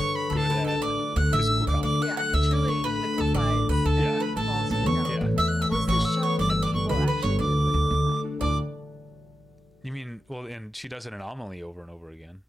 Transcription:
Already playing: D3 A3 G4 A4 B4 C#6
0.00 C#5
0.13 G4 A4 B4 B5
0.30 D2 D3 A4 B5
0.37 A5
0.47 D4 F#4 A4 B4
0.64 D2 D4 F#4 A4 A5
0.80 A1 A3 D5 D6
0.98 D4 F#4 A4
1.15 D2 D4 F#4 A4 F#5 F#6
1.31 A1 D3 E5 E6
1.50 D4 F#4 A4
1.66 D2 D4 F#4 A4 D5 D6
1.83 D2 A3 D5 D6
2.00 D4 F#4 A4 F#5 F#6
2.17 D4 F#4 A4 F#5 F#6
2.33 D2 A3 E5 E6
2.51 D4 F#4 A4 D5 D6
2.67 D2 D4 F#4 A4 C#5 C#6
2.84 A1 A3 B4 B5
3.01 D4 F#4 A4
3.17 D2 D4 F#4 A4 A5
3.34 A1 D3 D5 D6
3.51 D4 F#4 A4
3.68 D2 D4 F#4 A4 B4 B5
3.84 D2 A3 A4 A5
4.02 D4 F#4 A4
4.18 D4 F#4 A4 B4 B5
4.35 A1 A3 A4 A5
4.53 A4 B4 C#5
4.69 A1 A4 B4 C#5 A5
4.86 E2 E3 C#5 C#6
5.03 A4 B4 C#5 D5
5.20 A1 A4 B4 C#5
5.36 E2 A3 E5 E6
5.48 F#6
5.54 A4 B4 C#5
5.61 E5 E6
5.71 A1 A4 B4 C#5 C#6
5.87 A1 E3 C#5 C#6
6.05 A4 B4 C#5 E6
6.21 A4 B4 C#5 C#6
6.38 G1 G3 D5 D6
6.50 E6
6.56 G4 A4 B4
6.63 D5 D6
6.72 G1 G4 A4 B4 C#6
6.89 D2 D3 B4 B5
7.07 G4 A4 B4 B5
7.23 G1 G4 A4 B4 C#5 C#6
7.39 D2 D3 D5 D6
7.57 D4 F#4 A4
7.74 D2 D4 F#4 A4
7.90 D2 A3
8.06 D4 F#4 A4
8.24 D4 F#4 A4
8.39 D2 A2 A3 F#4 D5 A5 D6

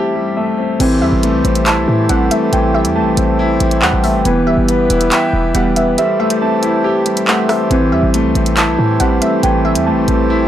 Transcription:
Already playing: G3 A3 C4 E4 G4 E5 A5
0.15 G3
0.37 A3 E5
0.58 C4
0.80 A1 E3 A3 C4 G4 C5, closed hi-hat, crash
1.02 E2 G3 E5
1.12 A1
1.23 A3, closed hi-hat
1.34 C2
1.45 A1 C4, closed hi-hat
1.55 closed hi-hat
1.66 E4 A5, clap, closed hi-hat
1.77 B1
1.88 A2 E3
2.09 A1 G3 C4 F#5, closed hi-hat
2.31 A3 E5, closed hi-hat
2.52 A1 E3 G5, closed hi-hat
2.74 G3 E5
2.85 E2, closed hi-hat
2.95 A3 A5
3.01 A1
3.17 A1 C4, closed hi-hat
3.39 E4
3.60 A1 E3, closed hi-hat
3.71 closed hi-hat
3.82 E2 G3 F#5 G5, clap
3.93 A1
4.04 A3 E5, open hi-hat
4.15 G1
4.25 E1 E3 B3 B4, closed hi-hat
4.47 D1 G3 E5
4.58 G1
4.68 B3, closed hi-hat
4.90 E1 E4, closed hi-hat
5.01 closed hi-hat
5.12 E5 G5, clap, closed hi-hat
5.33 E1 E3
5.55 E1 G3 B3 F#5, closed hi-hat
5.76 B3 E5, closed hi-hat
5.98 G3 A3 C5 E5, closed hi-hat
6.19 A3 E5
6.30 closed hi-hat
6.41 C4 A5
6.63 E4, closed hi-hat
6.84 G4
7.06 G3, closed hi-hat
7.17 closed hi-hat
7.28 A3 E5 F#5, clap
7.49 C4 E5, cross-stick, open hi-hat
7.71 A1 E3 C4, closed hi-hat
7.92 E2 G3 E5
8.03 A1
8.14 A3, closed hi-hat
8.25 C2
8.35 A1 C4, closed hi-hat
8.46 closed hi-hat
8.57 E4 A5, clap, closed hi-hat
8.68 B1
8.79 A2 E3
9.00 A1 G3 C4 F#5, closed hi-hat
9.22 A3 E5, closed hi-hat
9.43 A1 E3 G5, closed hi-hat
9.65 G3 E5
9.75 E2, closed hi-hat
9.86 A3 A5
9.92 A1
10.08 A1 C4, closed hi-hat
10.30 E4

